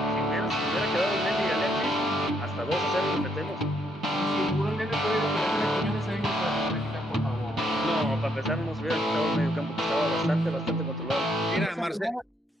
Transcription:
0.00 0.48 D2 medium
0.00 0.48 A2 medium
0.00 0.48 D3 medium
0.00 0.49 A3 medium
0.00 0.49 F#4 medium
0.50 0.94 D2 medium
0.50 0.93 A2 medium
0.50 0.93 D3 medium
0.50 0.93 A3 medium
0.50 0.92 F#4 medium
0.95 1.81 D2 medium
0.95 1.81 A2 medium
0.95 1.82 D3 medium
0.95 1.82 A3 medium
0.95 1.82 F#4 medium
1.83 2.25 G2 medium
1.83 2.25 D3 medium
1.83 2.26 G3 medium
2.27 2.67 G2 medium
2.27 2.67 D3 medium
2.71 3.13 G2 medium
2.71 3.13 D3 medium
2.71 3.14 G3 medium
3.16 3.56 G2 medium
3.16 3.56 D3 medium
3.61 4.00 G2 medium
3.61 4.00 D3 medium
4.04 4.46 G2 medium
4.04 4.46 D3 medium
4.04 4.46 G3 medium
4.48 4.88 G2 medium
4.48 4.89 D3 medium
4.93 5.34 G2 medium
4.93 5.35 D3 medium
4.93 5.35 G3 medium
5.36 5.78 D2 medium
5.36 5.79 A2 medium
5.36 5.79 D3 medium
5.81 6.21 D2 medium
5.81 6.21 A2 medium
6.24 6.66 D2 medium
6.24 6.67 A2 medium
6.24 6.67 D3 medium
6.70 7.10 D2 medium
6.70 7.10 A2 medium
7.14 7.54 D2 medium
7.14 7.54 A2 medium
7.58 7.99 D2 medium
7.58 8.00 A2 medium
7.58 8.00 D3 medium
8.02 8.42 D2 medium
8.02 8.42 A2 medium
8.45 8.86 D2 medium
8.45 8.86 A2 medium
8.90 9.32 A2 medium
8.90 9.32 E3 medium
8.90 9.33 A3 medium
9.34 9.74 A2 medium
9.34 9.75 E3 medium
9.78 10.20 A2 medium
9.78 10.20 E3 medium
9.78 10.20 A3 medium
10.24 10.63 A2 medium
10.24 10.63 E3 medium
10.67 11.07 A2 medium
10.67 11.08 E3 medium
11.10 11.53 A2 medium
11.10 11.53 E3 loud
11.10 11.53 A3 loud
11.56 11.66 A2 medium
11.56 11.66 E3 medium

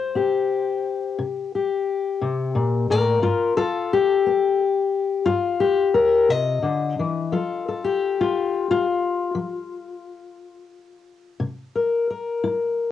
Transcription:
0.00 1.19 C5 medium
0.15 0.77 C4 medium
0.15 1.52 G4 soft
1.18 1.79 C3 medium
1.55 2.92 G4 soft
2.21 2.55 C3 medium
2.55 2.88 A#2 medium
2.90 3.22 A2 medium
2.90 3.22 A#4 medium
2.90 3.24 D5 medium
3.22 3.83 G2 medium
3.22 3.56 F4 medium
3.22 3.56 A#4 medium
3.57 3.91 F4 medium
3.57 4.59 A4 loud
3.93 5.28 G4 medium
4.26 4.86 B3 medium
5.26 5.87 G2 medium
5.26 6.28 F4 medium
5.60 6.30 G4 medium
5.94 6.28 A#4 loud
6.29 6.62 C3 medium
6.29 7.83 D#5 medium
6.63 6.97 D3 medium
6.99 7.32 E3 medium
7.32 7.93 F3 medium
7.32 8.17 F4 medium
7.32 7.66 A4 soft
7.68 11.38 A4 soft
7.84 8.85 G4 medium
8.20 8.69 F4 medium
8.71 11.42 F4 medium
9.35 9.97 F3 medium
11.40 12.02 C3 medium
11.76 12.10 A#4 medium
12.10 12.91 A#4 soft
12.44 12.91 E4 medium

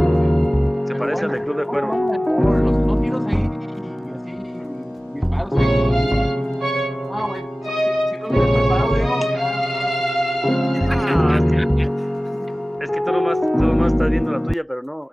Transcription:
0.00 0.43 D#2 loud
0.00 2.36 C#3 medium
0.00 2.39 F#3 medium
0.00 2.41 A#3 medium
0.00 2.38 F4 medium
0.53 0.65 C#2 medium
1.73 1.91 G#4 medium
1.92 2.25 F#4 medium
2.26 2.60 D#4 medium
2.38 5.15 B2 medium
2.38 5.17 D#3 medium
2.43 3.00 G#1 loud
2.43 5.18 F#3 medium
2.43 5.20 A#3 medium
3.32 3.45 F#1 medium
5.22 5.38 F1 medium
5.51 8.29 C#3 medium
5.51 8.30 F3 medium
5.57 6.01 A#1 loud
5.57 8.28 C3 medium
5.57 8.32 G#3 medium
5.57 5.88 C#5 medium
5.57 5.89 C#6 medium
5.92 6.23 F5 medium
5.92 6.24 F6 medium
6.11 6.24 G#1 medium
6.61 6.79 C#5 medium
6.61 6.79 C#6 medium
7.66 7.97 D#5 medium
7.66 7.98 D#6 medium
8.30 8.38 C3 medium
8.30 10.39 F3 medium
8.35 8.80 A#1 loud
8.35 10.41 C#3 medium
8.35 10.41 G#3 medium
8.35 9.01 C#5 loud
8.35 9.01 C#6 medium
8.39 10.43 C3 medium
8.90 9.03 G#1 medium
9.05 9.37 D#5 medium
9.05 9.37 D#6 medium
9.40 11.10 F5 medium
9.40 11.11 F6 medium
10.43 11.09 C#3 medium
10.43 11.14 F3 medium
10.43 11.15 G#3 medium
10.48 11.16 C4 medium
10.80 10.96 F1 medium
11.10 13.53 C#3 medium
11.10 13.54 F4 medium
11.15 11.59 D#2 loud
11.15 13.56 F#3 medium
11.20 13.57 A#3 medium
11.69 11.82 C#2 medium
12.89 13.07 G#4 medium
13.08 13.41 F#4 medium
13.42 13.76 D#4 medium
13.54 14.54 B2 medium
13.54 14.54 D#3 medium
13.59 14.16 G#1 loud
13.59 14.54 F#3 medium
13.59 14.54 A#3 medium
14.48 14.54 F#1 medium

